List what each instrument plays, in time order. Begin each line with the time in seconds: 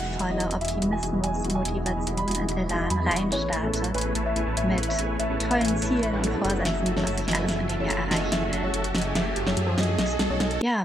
Already playing: felt piano F#3 B3
0.00 detuned saw bass E1, supersaw synth E3 E4 F#4 D#5 G#5, felt piano D#4 E4 G#4, grand piano F#5, riser
0.19 detuned saw bass E1, supersaw synth E3 E4 F#4 D#5 B5, closed hi-hat
0.29 detuned saw bass E1, supersaw synth E3 E4 F#4 D#5 B5, felt piano F#3 B3 D#4 E4 G#4, grand piano D#5
0.40 detuned saw bass E1, supersaw synth E3 E4 F#4 D#5 B5, closed hi-hat
0.51 closed hi-hat
0.61 detuned saw bass E1, supersaw synth E3 E4 F#4 D#5 G#5, grand piano E5, closed hi-hat
0.65 closed hi-hat
0.68 felt piano F#3 B3 D#4 E4, closed hi-hat
0.73 felt piano G#4
0.82 detuned saw bass E1, supersaw synth E3 E4 F#4 D#5 B5, closed hi-hat
0.92 grand piano G#5
1.02 detuned saw bass E1, supersaw synth E3 E4 F#4 D#5 G#5, felt piano F#3 B3 D#4 E4 G#4, closed hi-hat
1.13 detuned saw bass E1, supersaw synth E3 E4 F#4 D#5 B5
1.24 detuned saw bass E1, supersaw synth E3 E4 F#4 D#5 G#5, grand piano G#5, closed hi-hat
1.33 felt piano F#3 B3 D#4 E4 G#4
1.44 detuned saw bass E1, supersaw synth E3 E4 F#4 D#5 C#6, closed hi-hat
1.50 closed hi-hat
1.55 grand piano G#5
1.64 detuned saw bass E1, supersaw synth E3 E4 F#4 D#5 G#5, felt piano F#3 B3 D#4 E4 G#4, closed hi-hat
1.86 detuned saw bass E1, supersaw synth E3 E4 F#4 D#5 B5, grand piano G#5, closed hi-hat
1.96 detuned saw bass E1, supersaw synth E3 E4 F#4 D#5 B5, felt piano F#3 B3 D#4 E4 G#4
2.07 detuned saw bass E1, supersaw synth E3 E4 F#4 D#5 B5, closed hi-hat
2.17 grand piano B5, closed hi-hat
2.28 detuned saw bass E1, supersaw synth E3 E4 F#4 D#5 G#5, closed hi-hat
2.31 closed hi-hat
2.35 felt piano F#3 B3 D#4, closed hi-hat
2.39 felt piano E4 G#4
2.49 detuned saw bass E1, supersaw synth E3 E4 F#4 D#5 B5, closed hi-hat
2.68 detuned saw bass E1, supersaw synth E3 E4 F#4 D#5 G#5, felt piano F#3 B3 D#4 E4 G#4, closed hi-hat
2.80 detuned saw bass E1, supersaw synth E3 E4 F#4 D#5 B5
2.90 detuned saw bass E2, supersaw synth E3 E4 F#4 D#5 G#5, grand piano B5, closed hi-hat
3.00 felt piano F#3 B3 D#4 E4 G#4
3.11 detuned saw bass E1, supersaw synth E3 E4 F#4 D#5 C#6, closed hi-hat
3.16 closed hi-hat
3.31 detuned saw bass A1, felt piano A3 B3 C#4 E4 G#4, supersaw synth A3 E4 B4 C#5 G#5, grand piano C#5, closed hi-hat
3.53 detuned saw bass A1, supersaw synth A3 E4 B4 C#5 A5, closed hi-hat
3.62 detuned saw bass A1, felt piano A3 B3 C#4 E4 G#4, supersaw synth A3 E4 B4 C#5 A5, grand piano A4
3.73 detuned saw bass A1, supersaw synth A3 E4 B4 C#5 A5, closed hi-hat
3.84 closed hi-hat
3.94 detuned saw bass A1, supersaw synth A3 E4 B4 C#5 G#5, grand piano B4, closed hi-hat
3.98 closed hi-hat
4.01 felt piano A3 B3 C#4, closed hi-hat
4.05 felt piano E4 G#4
4.15 detuned saw bass A1, supersaw synth A3 E4 B4 C#5 A5, closed hi-hat
4.26 grand piano E5
4.35 detuned saw bass A1, felt piano A3 B3 C#4 E4 G#4, supersaw synth A3 E4 B4 C#5 G#5, closed hi-hat
4.46 detuned saw bass A1, supersaw synth A3 E4 B4 C#5 A5
4.57 detuned saw bass A1, supersaw synth A3 E4 B4 C#5 G#5, grand piano E5, closed hi-hat
4.66 felt piano A3 B3 C#4 E4 G#4
4.78 detuned saw bass A1, supersaw synth A3 E4 B4 C#5 B5, closed hi-hat
4.83 closed hi-hat
4.88 grand piano E5
4.98 detuned saw bass A1, felt piano A3 B3 C#4 E4 G#4, supersaw synth A3 E4 B4 C#5 G#5, closed hi-hat
5.19 detuned saw bass A1, supersaw synth A3 E4 B4 C#5 A5, grand piano E5, closed hi-hat
5.29 detuned saw bass A1, felt piano A3 B3 C#4 E4 G#4, supersaw synth A3 E4 B4 C#5 A5
5.40 detuned saw bass A1, supersaw synth A3 E4 B4 C#5 A5, closed hi-hat
5.51 grand piano E5, closed hi-hat
5.61 detuned saw bass A1, supersaw synth A3 E4 B4 C#5 G#5, closed hi-hat
5.65 closed hi-hat
5.68 felt piano A3 B3 C#4 E4, closed hi-hat
5.73 felt piano G#4
5.82 detuned saw bass A1, supersaw synth A3 E4 B4 C#5 A5, closed hi-hat
6.03 detuned saw bass A1, supersaw synth A3 E4 B4 C#5 B5, closed hi-hat
6.13 detuned saw bass A1, supersaw synth A3 E4 B4 C#5 F#5
6.23 felt piano A3 B3 C#4 E4 A4, grand piano A4, closed hi-hat
6.33 detuned saw bass A2, felt piano A3 B3 C#4 E4 G#4, supersaw synth A3 E4 B4 C#5 A5
6.44 detuned saw bass F#1, felt piano A3 B3 C#4 E4 G#4, supersaw synth A3 E4 B4 C#5 F#5, closed hi-hat
6.50 closed hi-hat
6.64 detuned saw bass F#1, felt piano F#3 A3 C#4 E4, supersaw synth F#3 F#4 A4 E5 G#5, grand piano E5, snare, closed hi-hat
6.86 detuned saw bass F#1, supersaw synth F#3 F#4 A4 E5 A5, closed hi-hat
6.96 detuned saw bass F#1, felt piano F#3 A3 C#4 E4 G#4, supersaw synth F#3 F#4 A4 E5 A5, grand piano C#5, snare
7.07 detuned saw bass F#1, supersaw synth F#3 F#4 A4 E5 A5, closed hi-hat
7.18 closed hi-hat
7.28 detuned saw bass F#1, supersaw synth F#3 F#4 A4 E5 G#5, grand piano D#5, snare, closed hi-hat
7.31 closed hi-hat
7.35 felt piano F#3 A3 C#4, closed hi-hat
7.39 felt piano E4 G#4
7.48 detuned saw bass F#1, felt piano F#3 A3 C#4 G#4, supersaw synth F#3 F#4 A4 E5 G#5, grand piano E5, snare, closed hi-hat
7.69 detuned saw bass F#1, supersaw synth F#3 F#4 A4 E5 A5, closed hi-hat
7.79 detuned saw bass F#1, felt piano F#3 A3 C#4 E4 G#4, supersaw synth F#3 F#4 A4 E5 A5, grand piano C#5
7.90 detuned saw bass F#1, supersaw synth F#3 F#4 A4 E5 A5, closed hi-hat
8.11 detuned saw bass F#1, supersaw synth F#3 F#4 A4 E5 G#5, grand piano D#5, snare, closed hi-hat
8.16 closed hi-hat
8.21 felt piano F#3 A3 C#4 E4 G#4
8.31 detuned saw bass F#1, felt piano F#3 A3 C#4 E4 G#4, supersaw synth F#3 F#4 A4 E5 G#5, grand piano E5, snare, closed hi-hat
8.53 detuned saw bass F#1, supersaw synth F#3 F#4 A4 E5 A5, closed hi-hat
8.62 detuned saw bass F#1, felt piano F#3 A3 C#4 E4 G#4, supersaw synth F#3 F#4 A4 E5 A5, grand piano C#5
8.74 detuned saw bass F#1, supersaw synth F#3 F#4 A4 E5 A5, closed hi-hat
8.84 closed hi-hat
8.94 detuned saw bass F#1, supersaw synth F#3 F#4 A4 E5 G#5, grand piano D#5, snare, closed hi-hat
8.98 closed hi-hat
9.02 felt piano F#3 A3 C#4, closed hi-hat
9.06 felt piano E4 G#4
9.14 detuned saw bass F#1, felt piano F#3 A3 C#4 E4 G#4, supersaw synth F#3 F#4 A4 E5 G#5, grand piano E5, snare, closed hi-hat
9.36 detuned saw bass F#1, supersaw synth F#3 F#4 A4 E5 A5, closed hi-hat
9.46 detuned saw bass F#1, felt piano F#3 A3 C#4 E4 G#4, supersaw synth F#3 F#4 A4 E5 A5, grand piano C#5, snare
9.57 detuned saw bass F#2, supersaw synth F#3 F#4 A4 E5 A5, closed hi-hat
9.78 detuned saw bass F#2, supersaw synth F#3 F#4 A4 E5 G#5, grand piano D#5, snare, closed hi-hat
9.83 closed hi-hat
9.87 felt piano F#3 A3 C#4 E4 G#4
9.98 detuned saw bass B1, felt piano F#3 A3 C#4 D#4 G#4, supersaw synth F#3 F#4 A4 D#5 G#5, grand piano D#5, snare, closed hi-hat
10.19 detuned saw bass B1, supersaw synth F#3 F#4 A4 D#5 A5, snare, closed hi-hat
10.29 detuned saw bass B1, felt piano F#3 A3 C#4 D#4 G#4, supersaw synth F#3 F#4 A4 D#5 A5, grand piano C#5
10.39 detuned saw bass B1, felt piano F#3 A3 C#4 D#4 G#4, supersaw synth F#3 F#4 A4 D#5 G#5, grand piano D#5, snare, closed hi-hat
10.51 closed hi-hat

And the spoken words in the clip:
voller Optimismus, Motivation und Elan reinstarte mit tollen Zielen und Vorsätzen, was ich alles in dem Jahr erreichen will. Und ja,